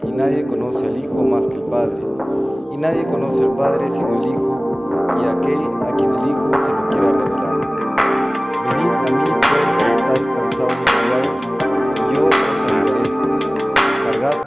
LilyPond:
<<
  \new Staff \with { instrumentName = "Analog synth pad" } { \time 4/4 \key f \mixolydian \tempo 4 = 83 << { <a' d''' ees'''>2.~ <a' d''' ees'''>8 <bes' c'''>8~ | <bes' c'''>1 | <a' ees'''>2.~ <a' ees'''>8 <bes' c'''>8~ | <bes' c'''>1 |
<a' d''' ees'''>2.~ <a' d''' ees'''>8 <bes' c'''>8 | } \\ { g''1~ | g''1 | g''1~ | g''1 |
g''1 | } >> }
  \new Staff \with { instrumentName = "Synth keys" } { \time 4/4 \key f \mixolydian <ees a c' d' g'>4. <ees a c' d' g'>2 r8 | <f bes c' d' g'>4. <f bes c' d' g'>2~ <f bes c' d' g'>8 | <ees a c' d' g'>4. <ees a c' d' g'>2 r8 | <f bes c' d' g'>4. <f bes c' d' g'>2~ <f bes c' d' g'>8 |
<ees a c' d' g'>4. <ees a c' d' g'>2 r8 | }
  \new Staff \with { instrumentName = "Fingered electric bass" } { \clef bass \time 4/4 \key f \mixolydian f,,8. f,,8. f,16 r8 ees,8 c,4 bes,,16 | bes,,8. bes,,8. bes,16 r8 g,,8 f,4 bes,,16 | f,,8. f,,8. f,16 r8 ees,8 c,4 bes,,16 | bes,,8. bes,,8. bes,16 r8. bes,,16 r8. f,16 bes,,16 |
f,,8. f,,8. f,16 r8 ees,8 c,4 bes,,16 | }
  \new DrumStaff \with { instrumentName = "Drums" } \drummode { \time 4/4 <hh bd>8 hh16 hh16 <hc hh>8 <hh bd>16 hh16 <hh bd>8 <hh bd>16 hh16 <hc hh>16 hh16 hh16 hh16 | <hh bd>8 hh16 hh16 <hc hh>16 hh16 <hh bd>16 hh16 <hh bd>8 <hh bd>16 <hc hh>16 <hc hh>16 hh16 hh16 hh16 | <hh bd>8 hh16 hh16 <hc hh>8 <hh bd>16 hh16 <hh bd>8 <hh bd>16 hh16 <hc hh>16 hh16 hh16 hh16 | <hh bd>8 hh16 hh16 <hc hh>16 hh16 <hh bd>16 hh16 <hh bd>8 <hh bd>16 <hc hh>16 <hc hh>16 hh16 hh16 hh16 |
<hh bd>8 hh16 hh16 <hc hh>8 <hh bd>16 hh16 <hh bd>8 hh16 hh16 <hc hh>16 hh16 hh16 hh16 | }
>>